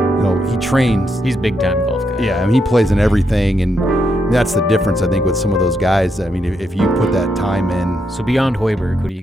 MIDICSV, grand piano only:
0, 0, Header, 1, 2, 480
1, 0, Start_track
1, 0, Tempo, 986842
1, 1380, Time_signature, 4, 2, 24, 8
1, 4421, End_track
2, 0, Start_track
2, 0, Title_t, "Grand piano"
2, 0, Program_c, 0, 0
2, 0, Control_c, 0, 64, 127
2, 0, Note_on_c, 0, 57, 51
2, 0, Note_on_c, 0, 59, 51
2, 0, Note_on_c, 0, 62, 53
2, 0, Note_on_c, 0, 66, 52
2, 0, Note_on_c, 0, 67, 61
2, 1372, Note_off_c, 0, 66, 0
2, 1377, Note_off_c, 0, 57, 0
2, 1384, Note_off_c, 0, 59, 0
2, 1386, Control_c, 0, 64, 0
2, 1392, Note_off_c, 0, 62, 0
2, 1399, Note_off_c, 0, 67, 0
2, 1461, Control_c, 0, 64, 127
2, 1834, Note_on_c, 0, 53, 52
2, 1851, Note_on_c, 0, 57, 47
2, 1863, Note_on_c, 0, 62, 48
2, 1877, Note_on_c, 0, 63, 46
2, 1890, Note_on_c, 0, 67, 60
2, 3293, Note_off_c, 0, 53, 0
2, 3301, Note_off_c, 0, 57, 0
2, 3304, Note_off_c, 0, 62, 0
2, 3304, Note_on_c, 0, 58, 46
2, 3305, Note_on_c, 0, 53, 53
2, 3306, Note_on_c, 0, 60, 46
2, 3311, Control_c, 0, 64, 0
2, 3311, Note_on_c, 0, 62, 47
2, 3312, Note_on_c, 0, 69, 57
2, 3314, Note_off_c, 0, 63, 0
2, 3321, Note_off_c, 0, 67, 0
2, 3399, Control_c, 0, 64, 127
2, 4421, Note_off_c, 0, 53, 0
2, 4421, Note_off_c, 0, 58, 0
2, 4421, Note_off_c, 0, 60, 0
2, 4421, Note_off_c, 0, 62, 0
2, 4421, Note_off_c, 0, 69, 0
2, 4421, End_track
0, 0, End_of_file